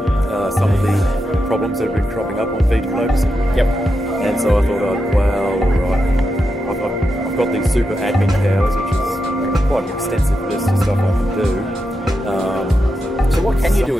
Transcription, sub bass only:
0.07 G1
0.56 G2
1.02 D1
2.60 A#1
3.09 F1
3.55 F1
4.49 A#1
5.13 A#1
5.62 F1
6.07 F1
7.65 G1
8.14 G2
8.60 D1
9.55 G1
10.18 G1
10.66 G2
11.12 D1
12.71 A#1
13.19 F1
13.65 F1

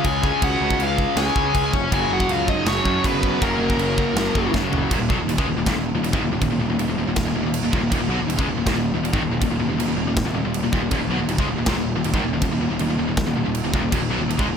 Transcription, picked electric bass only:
0.05 C#2
0.42 C#2
0.61 C#2
0.79 C#2
1.16 C#2
1.36 C#2
1.55 C#2
1.73 F1
1.92 F#1
2.09 F#1
2.28 C#2
2.65 F#1
2.85 F#2
3.05 F#1
3.42 F#1
3.58 F#1
3.77 F#1
4.14 F#1
4.35 F#1
4.54 F#1
4.71 F#1
4.91 D#1
4.98 D#1
5.09 B1
5.17 D#1
5.27 D#1
5.38 C#2
5.45 D#1
5.56 D#1
5.66 D#1
5.74 D#1
5.93 D#1
6.01 D#1
6.13 G#1
6.21 D#1
6.30 D#1
6.42 D#1
6.50 D#1
6.59 D#1
6.68 D#1
6.77 D#1
6.87 D#1
6.97 D#1
7.07 D#1
7.24 D#1
7.34 D#1
7.43 D#1
7.62 D#1
7.73 D#1
7.81 D#1
7.92 D#1
7.99 D#1
8.08 B1
8.17 D#1
8.27 D#1
8.39 C#2
8.46 D#1
8.55 D#1
8.66 D#1
8.73 D#1
8.92 D#1
9.02 D#1
9.13 G#1
9.21 D#1
9.30 D#1
9.42 D#1
9.49 D#1
9.59 D#1
9.68 D#1
9.77 D#1
9.86 D#1
9.96 D#1
10.05 D#1
10.23 D#1
10.33 D#1
10.42 D#1
10.62 D#1
10.73 D#1
10.81 D#1
10.92 D#1
11.00 D#1
11.09 B1
11.18 D#1
11.27 D#1
11.38 C#2
11.47 D#1
11.56 D#1
11.67 D#1
11.76 D#1
11.95 D#1
12.04 D#1
12.13 G#1
12.22 D#1
12.32 D#1
12.42 D#1
12.50 D#1
12.59 D#1
12.70 D#1
12.79 D#1
12.88 D#1
12.98 D#1
13.07 D#1
13.27 D#1
13.37 D#1
13.46 D#1
13.64 D#1
13.74 D#1
13.83 D#1
13.92 D#1
14.01 D#1
14.10 B1
14.19 D#1
14.28 D#1
14.39 C#2
14.46 D#1

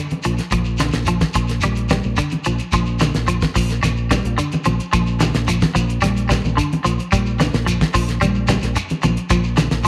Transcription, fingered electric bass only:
0.11 muted fingered electric bass stroke
0.26 A#1
0.53 A#1
0.94 A#1
1.35 A#1
1.63 A#1
2.05 A#1
2.34 muted fingered electric bass stroke
2.47 A#1
2.73 A#1
3.15 A#1
3.56 A#1
3.84 A#1
4.25 A#1
4.53 muted fingered electric bass stroke
4.66 A#1
4.94 A#1
5.35 A#1
5.76 A#1
6.03 A#1
6.44 A#1
6.72 muted fingered electric bass stroke
6.85 A#1
7.13 A#1
7.53 A#1
7.95 A#1
8.22 A#1
8.63 A#1
8.90 muted fingered electric bass stroke
9.04 A#1
9.30 A#1
9.72 A#1

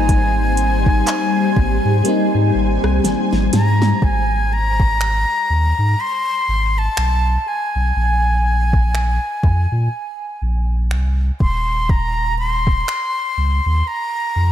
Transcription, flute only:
Already playing: G#5
3.54 A#5
4.04 G#5
4.53 A#5
6.00 C6
6.78 A5
7.48 G#5
11.41 C6
11.90 A#5
12.39 C6
13.87 A#5

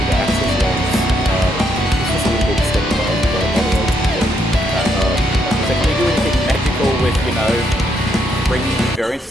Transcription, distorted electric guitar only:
Already playing: B1 F#2 B2
0.61 B1 F#2 B2
1.26 B1 F#2 B2
1.91 D2 A2 D3
2.56 D2 A2 D3
3.23 D2 A2 D3
3.88 D2 A2 D3
4.52 B1 F#2 B2
5.18 B1 F#2 B2
5.83 B1 F#2 B2
6.49 B1 F#2 B2
7.15 B1
7.32 D4
7.49 F#3
7.64 F#2
7.80 B2
7.97 F#3
8.12 F#2
8.29 B2
8.46 B1
8.62 D4
8.78 F#3

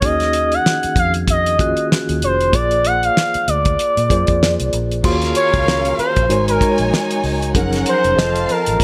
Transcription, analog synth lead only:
0.05 D#5
0.54 F#5
0.99 F5
1.30 D#5
2.24 C5
2.54 D5
2.86 F#5
3.04 F5
3.49 D5
5.36 C#5
5.99 C5
6.49 A#4
7.89 C5
8.51 A#4

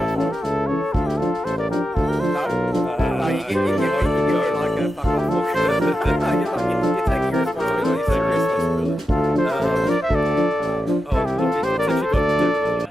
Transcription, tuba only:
Already playing: A1
0.44 C#2
0.94 D2
1.45 A1
1.96 D2
2.49 B1
2.99 C2
3.50 G2
4.00 D2
4.53 A1
5.04 D2
5.55 A1
6.05 D2
6.55 B1
7.06 C2
7.57 A#1
8.08 A1
8.58 E2
9.09 D2
9.59 A1
10.09 D2
10.60 A1
11.11 C2
11.62 A1
12.13 D2
12.65 A#1

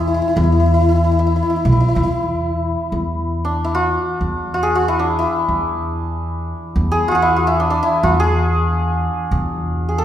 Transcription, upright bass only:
Already playing: E2
0.36 E2
1.65 B1
1.96 E2
2.92 E2
4.21 E2
5.48 E2
6.76 E2
8.03 E2
9.31 E2

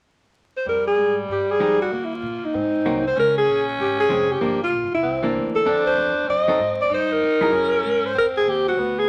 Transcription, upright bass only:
0.66 F2
0.97 G#2
1.28 G2
1.60 F2
1.92 D#2
2.23 A#2
2.43 muted upright bass stroke
2.54 G#2
2.85 C2
3.16 C#2
3.47 A#1
3.79 G#1
4.10 F1
4.40 G1
4.72 A#1
4.82 G1
4.92 F1
5.02 C2
5.34 D2
5.65 F2
5.96 E2
6.28 F#2
6.59 G#2
6.90 G2
7.21 F2
7.52 F#2
7.84 G#2
8.15 F2
8.46 D#2
8.77 D2

